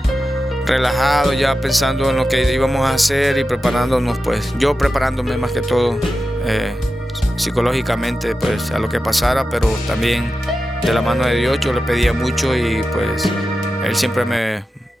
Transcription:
0.04 fingered electric bass C2, tonewheel organ D4 D#4 A#4, kick, closed hi-hat
0.09 electric slide guitar C5
0.51 electric slide guitar A#4
0.84 closed hi-hat
0.89 electric slide guitar C5
1.24 fingered electric bass A#1, snare, closed hi-hat
1.69 electric slide guitar D5
2.04 closed hi-hat
2.10 electric slide guitar C5
2.44 fingered electric bass G1, kick, closed hi-hat
2.89 electric slide guitar A#4
3.24 closed hi-hat
3.31 electric slide guitar C5
3.63 fingered electric bass A#1, snare, closed hi-hat
3.72 electric slide guitar A#4
4.10 electric slide guitar G4
4.43 snare, closed hi-hat
4.82 fingered electric bass G1, tonewheel organ D4 D#4 A#4, kick, closed hi-hat
4.88 electric slide guitar G4
5.27 electric slide guitar A#4
5.63 closed hi-hat
5.86 electric slide guitar G#4
6.02 fingered electric bass G#1, electric slide guitar A#4, snare, closed hi-hat
6.82 kick, closed hi-hat
7.22 fingered electric bass A#1, kick, closed hi-hat
8.03 closed hi-hat
8.42 fingered electric bass D#2, snare, closed hi-hat
9.23 kick, closed hi-hat
9.62 fingered electric bass C2, horn section D#3 A#3 D#4, tonewheel organ D#4 A#4 D5, kick, crash
10.03 ride
10.43 ride
10.48 electric slide guitar F5
10.82 fingered electric bass D2, electric slide guitar D#5, snare, ride
11.05 electric slide guitar C5
11.23 electric slide guitar A#4, ride
11.46 electric slide guitar G4
11.63 electric slide guitar G4, ride
12.03 fingered electric bass D#2, kick, ride
12.43 ride
12.83 ride
13.23 fingered electric bass G2, snare, ride
13.63 ride
14.03 ride

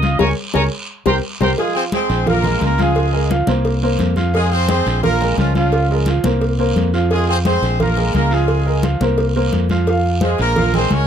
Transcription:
Already playing: fingered electric bass C#2, trumpet section D#5 D#6
0.02 grand piano F4 F5 F6, high bongo, high conga, short guiro
0.19 fingered electric bass C#2, grand piano G#4 A#4 C#5, trumpet section G#5 A#5 C#6, high bongo, high conga, long guiro
0.54 fingered electric bass C#2, grand piano G#4 A#4 C#5, trumpet section G#5 A#5 C#6, high bongo, high conga, long guiro
1.06 fingered electric bass C2, grand piano G4 A#4 C5, trumpet section G5 A#5 C6, high bongo, high conga, long guiro
1.41 fingered electric bass C2, grand piano G4 A#4 C5, trumpet section G5 A#5 C6, high bongo, high conga
1.57 grand piano F3 F4 F5, horn section G#3 F4 G#4, cowbell, high conga, long guiro
1.75 horn section C4 G#4 C5, high conga
1.92 grand piano G#3 G#4 C5, horn section C4 G#4 C5, cowbell, high conga, short guiro
2.09 fingered electric bass A#1, cowbell, high conga, short guiro
2.26 grand piano F3 F4 F5, horn section A#3 F4 A#4, cowbell, high conga, low conga, long guiro
2.44 grand piano G#3 G#4 A#4, cowbell, high conga, low conga
2.61 fingered electric bass C#2, horn section A#3 F4 A#4, cowbell, high conga, short guiro
2.78 grand piano F3 F4 F5, horn section G#3 F4 G#4, high conga, short guiro
2.95 cowbell, high conga, long guiro
3.12 grand piano G#3 G#4 A#4, high conga
3.29 grand piano F3 F4 F5, cowbell, high conga, short guiro
3.47 fingered electric bass C2, grand piano A#3 A#4 C5, high conga, short guiro
3.65 cowbell, high conga, long guiro
3.83 grand piano A#3 A#4 C5, high conga
3.99 fingered electric bass F2, cowbell, high conga, short guiro
4.16 grand piano F3 F4 F5, high conga, short guiro
4.33 grand piano F3 F4 F5, horn section G#3 F4 G#4, cowbell, high conga, long guiro
4.52 horn section C4 G#4 C5, high conga
4.68 grand piano G#3 G#4 C5, horn section C4 G#4 C5, cowbell, high conga, short guiro
4.86 fingered electric bass A#1, cowbell, high conga, short guiro
5.03 grand piano F3 F4 F5, horn section A#3 F4 A#4, cowbell, high conga, low conga, long guiro
5.21 grand piano G#3 G#4 A#4, cowbell, high conga
5.37 fingered electric bass C#2, horn section F3 C#4 F4, cowbell, high conga, short guiro
5.55 grand piano F3 F4 F5, horn section F3 C#4 F4, high conga, short guiro
5.72 cowbell, high conga, long guiro
5.89 grand piano G#3 G#4 A#4, high conga
6.06 grand piano F3 F4 F5, cowbell, high conga, short guiro
6.24 fingered electric bass C2, grand piano A#3 A#4 C5, high conga, short guiro
6.41 cowbell, high conga, long guiro
6.58 grand piano A#3 A#4 C5, high conga
6.76 fingered electric bass F2, cowbell, high conga, short guiro
6.94 grand piano F3 F4 F5, short guiro
7.11 grand piano F3 F4 F5, horn section G#3 F4 G#4, cowbell, high conga, long guiro
7.29 horn section C4 G#4 C5, high conga
7.45 grand piano G#3 G#4 C5, horn section C4 G#4 C5, cowbell, high conga, short guiro
7.62 fingered electric bass A#1, cowbell, high conga, short guiro
7.80 grand piano F3 F4 F5, horn section A#3 F4 A#4, cowbell, high conga, low conga, long guiro
7.96 grand piano G#3 G#4 A#4, cowbell, high conga
8.13 fingered electric bass C#2, horn section A#3 F4 A#4, cowbell, high conga, short guiro
8.31 grand piano F3 F4 F5, horn section G#3 F4 G#4, short guiro
8.48 cowbell, high conga, long guiro
8.66 grand piano G#3 G#4 A#4, high conga
8.83 grand piano F3 F4 F5, cowbell, high conga, short guiro
9.01 fingered electric bass C2, grand piano A#3 A#4 C5, high conga, short guiro
9.18 cowbell, high conga, long guiro
9.35 grand piano A#3 A#4 C5, high conga
9.52 fingered electric bass F2, cowbell, high conga, short guiro
9.69 grand piano F3 F4 F5, high conga, short guiro
9.87 grand piano F3 F4 F5, cowbell, high conga, long guiro
10.05 high conga
10.21 grand piano G#3 G#4 C5, horn section G#3 F4 G#4, cowbell, high conga, short guiro
10.38 fingered electric bass A#1, horn section A#3 F4 A#4, cowbell, high conga, short guiro
10.56 grand piano F3 F4 F5, cowbell, high conga, low conga, long guiro
10.74 grand piano G#3 G#4 A#4, horn section C4 G#4 C5, cowbell, high conga, low conga
10.90 fingered electric bass C#2, horn section C#4 A#4 C#5, cowbell, high conga, short guiro

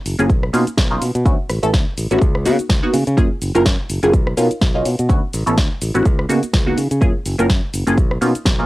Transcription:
0.06 fingered electric bass F#1, open hi-hat, cabasa
0.19 fingered electric bass F#1, analog polysynth A#3 C#4 F4 G#4, closed hi-hat, cabasa
0.29 kick, closed hi-hat, cabasa
0.43 cross-stick
0.53 fingered electric bass B2, analog polysynth A#3 C#4 D#4 F4, open hi-hat, cabasa
0.67 muted fingered electric bass stroke, closed hi-hat, cabasa
0.78 fingered electric bass B1, kick, snare, closed hi-hat, cabasa
0.91 analog polysynth A#3 C#4 D#4 F4
1.01 fingered electric bass B2, open hi-hat, cabasa
1.15 fingered electric bass B2, closed hi-hat, cabasa
1.25 fingered electric bass D2, analog polysynth B3 C#4 E4 F#4, kick, closed hi-hat, cabasa
1.50 fingered electric bass A1, cross-stick, open hi-hat, cabasa
1.63 fingered electric bass A1, analog polysynth B3 C#4 E4 A4, closed hi-hat, cabasa
1.74 kick, snare, closed hi-hat, cabasa
1.98 fingered electric bass A1, open hi-hat, cabasa
2.11 fingered electric bass A1, analog polysynth B3 C#4 E4 F#4, closed hi-hat, cabasa
2.22 fingered electric bass C#2, kick, closed hi-hat, cabasa
2.35 cross-stick
2.45 fingered electric bass C#3, analog polysynth A#3 B3 D#4 F#4, open hi-hat, cabasa
2.59 muted fingered electric bass stroke, closed hi-hat, cabasa
2.70 fingered electric bass C#2, kick, snare, closed hi-hat, cabasa
2.82 analog polysynth A#3 B3 D#4 F#4
2.94 fingered electric bass C#3, open hi-hat, cabasa
3.07 fingered electric bass C#3, closed hi-hat, cabasa
3.17 fingered electric bass F#2, analog polysynth A#3 C#4 F4 G#4, kick, closed hi-hat, cabasa
3.42 fingered electric bass F#1, open hi-hat, cabasa
3.55 fingered electric bass F#1, analog polysynth A#3 C#4 F4 A#4, closed hi-hat, cabasa
3.65 fingered electric bass F#2, kick, snare, closed hi-hat, cabasa
3.90 fingered electric bass F#1, open hi-hat, cabasa
4.03 fingered electric bass F#1, analog polysynth A#3 C#4 F4 G#4, closed hi-hat, cabasa
4.14 fingered electric bass B1, kick, closed hi-hat, cabasa
4.27 cross-stick
4.37 fingered electric bass B2, analog polysynth A#3 C#4 D#4 F4, open hi-hat, cabasa
4.51 muted fingered electric bass stroke, closed hi-hat, cabasa
4.61 fingered electric bass B1, kick, snare, closed hi-hat, cabasa
4.74 analog polysynth A#3 C#4 D#4 F4
4.85 fingered electric bass B2, open hi-hat, cabasa
4.99 fingered electric bass B2, closed hi-hat, cabasa
5.09 fingered electric bass D2, analog polysynth B3 C#4 E4 F#4, kick, closed hi-hat, cabasa
5.33 fingered electric bass A1, open hi-hat, cabasa
5.46 fingered electric bass A1, analog polysynth B3 C#4 E4 A4, closed hi-hat, cabasa
5.58 fingered electric bass D2, kick, snare, closed hi-hat, cabasa
5.82 fingered electric bass A1, open hi-hat, cabasa
5.94 fingered electric bass A1, analog polysynth B3 C#4 E4 F#4, closed hi-hat, cabasa
6.05 fingered electric bass C#2, kick, closed hi-hat, cabasa
6.19 cross-stick
6.29 fingered electric bass C#3, analog polysynth A#3 B3 D#4 F#4, open hi-hat, cabasa
6.43 muted fingered electric bass stroke, closed hi-hat, cabasa
6.54 fingered electric bass C#2, kick, snare, closed hi-hat, cabasa
6.66 analog polysynth A#3 B3 D#4 F#4
6.78 fingered electric bass C#3, open hi-hat, cabasa
6.91 fingered electric bass C#3, closed hi-hat, cabasa
7.01 fingered electric bass F#2, analog polysynth A#3 C#4 F4 G#4, kick, closed hi-hat, cabasa
7.26 fingered electric bass F#1, open hi-hat, cabasa
7.38 fingered electric bass F#1, analog polysynth A#3 C#4 F4 A#4, closed hi-hat, cabasa
7.50 fingered electric bass F#2, kick, snare, closed hi-hat, cabasa
7.74 fingered electric bass F#1, open hi-hat, cabasa
7.87 fingered electric bass F#1, analog polysynth A#3 C#4 F4 G#4, closed hi-hat, cabasa
7.98 fingered electric bass B1, kick, closed hi-hat, cabasa
8.11 cross-stick
8.21 fingered electric bass B2, analog polysynth A#3 C#4 D#4 F4, open hi-hat, cabasa
8.35 muted fingered electric bass stroke, closed hi-hat, cabasa
8.46 fingered electric bass B1, kick, snare, closed hi-hat, cabasa
8.59 analog polysynth A#3 C#4 D#4 F4

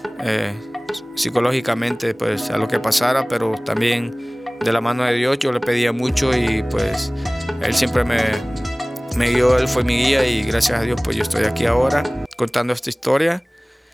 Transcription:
Already playing: felt piano C#3 B3 E4 D#5, analog synth pad C#4 E4 G#4 B4
0.05 cross-stick
0.19 low woodblock
0.74 low woodblock
0.89 cross-stick
1.35 low woodblock
1.90 cross-stick
2.33 felt piano C#3 B3
2.38 felt piano E4 D#5
2.60 low woodblock
2.75 cross-stick
3.22 low woodblock
3.54 low woodblock
3.70 analog synth pad F#5
3.76 cross-stick
3.91 low woodblock
4.46 low woodblock
4.61 cross-stick
5.08 low woodblock
5.63 cross-stick
6.05 detuned saw bass C#2, felt piano C#3 B3, kick
6.11 felt piano E4 D#5
6.32 open hi-hat, low woodblock
6.47 cross-stick, shaker
6.70 shaker
6.78 digital synth lead E5, kick, open hi-hat
6.94 low woodblock, shaker
7.02 detuned saw bass C#2
7.25 detuned saw bass E2, analog synth pad E4, digital synth lead E5, kick, open hi-hat, low woodblock
7.40 shaker
7.49 cross-stick
7.64 low woodblock, shaker
7.70 felt piano C#3 B3 E4 E5, open hi-hat
7.87 shaker
7.91 felt piano C#3 B3, kick
7.96 felt piano E4 E5
8.18 digital synth lead C#5, open hi-hat, low woodblock
8.33 digital synth lead C#5, cross-stick, shaker
8.42 detuned saw bass G#1
8.56 shaker
8.65 digital synth lead E5, kick, open hi-hat
8.80 digital synth lead E5, low woodblock, shaker
9.11 detuned saw bass G#1, kick, open hi-hat
9.26 digital synth lead E5, shaker
9.35 cross-stick
9.49 kick, shaker
9.56 detuned saw bass C#2, felt piano C#3 B3 E4 E5, open hi-hat
9.72 shaker
9.77 felt piano C#3 B3
9.81 detuned saw bass C#2, felt piano E4 D#5, kick
10.04 open hi-hat, low woodblock
10.19 cross-stick, shaker
10.42 shaker
10.51 kick, open hi-hat
10.66 low woodblock, shaker
10.75 detuned saw bass C#2
10.97 detuned saw bass E2, kick, open hi-hat, low woodblock
11.12 shaker
11.21 cross-stick
11.35 low woodblock, shaker
11.43 felt piano C#3 B3 E4 E5, open hi-hat
11.58 shaker
11.64 felt piano C#3 B3, kick
11.69 felt piano E4 D#5
11.90 open hi-hat, low woodblock
12.05 cross-stick, shaker
12.14 detuned saw bass G#1

